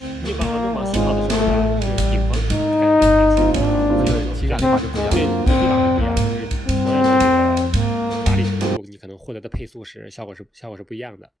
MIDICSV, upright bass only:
0, 0, Header, 1, 3, 480
1, 0, Start_track
1, 0, Tempo, 523560
1, 367, Time_signature, 4, 2, 24, 8
1, 8037, End_track
2, 0, Start_track
2, 0, Title_t, "Upright bass"
2, 0, Program_c, 0, 32
2, 0, Note_on_c, 0, 38, 81
2, 358, Note_off_c, 0, 38, 0
2, 376, Note_on_c, 0, 34, 78
2, 838, Note_off_c, 0, 34, 0
2, 853, Note_on_c, 0, 32, 79
2, 1316, Note_off_c, 0, 32, 0
2, 1344, Note_on_c, 0, 33, 83
2, 1802, Note_off_c, 0, 33, 0
2, 1813, Note_on_c, 0, 33, 88
2, 2276, Note_off_c, 0, 33, 0
2, 2293, Note_on_c, 0, 32, 83
2, 2756, Note_off_c, 0, 32, 0
2, 2764, Note_on_c, 0, 31, 85
2, 3232, Note_off_c, 0, 31, 0
2, 3251, Note_on_c, 0, 32, 85
2, 3715, Note_off_c, 0, 32, 0
2, 3727, Note_on_c, 0, 34, 85
2, 4193, Note_off_c, 0, 34, 0
2, 4204, Note_on_c, 0, 38, 83
2, 4672, Note_off_c, 0, 38, 0
2, 4686, Note_on_c, 0, 42, 83
2, 4987, Note_off_c, 0, 42, 0
2, 5149, Note_on_c, 0, 41, 81
2, 5624, Note_off_c, 0, 41, 0
2, 5649, Note_on_c, 0, 44, 85
2, 6114, Note_off_c, 0, 44, 0
2, 6126, Note_on_c, 0, 43, 79
2, 6592, Note_off_c, 0, 43, 0
2, 6604, Note_on_c, 0, 41, 82
2, 7071, Note_off_c, 0, 41, 0
2, 7090, Note_on_c, 0, 44, 83
2, 7555, Note_off_c, 0, 44, 0
2, 7574, Note_on_c, 0, 43, 84
2, 8036, Note_off_c, 0, 43, 0
2, 8037, End_track
3, 0, Start_track
3, 0, Title_t, "Muted upright bass strokes"
3, 5009, Note_on_c, 9, 29, 37
3, 5101, Note_off_c, 9, 29, 0
3, 8037, End_track
0, 0, End_of_file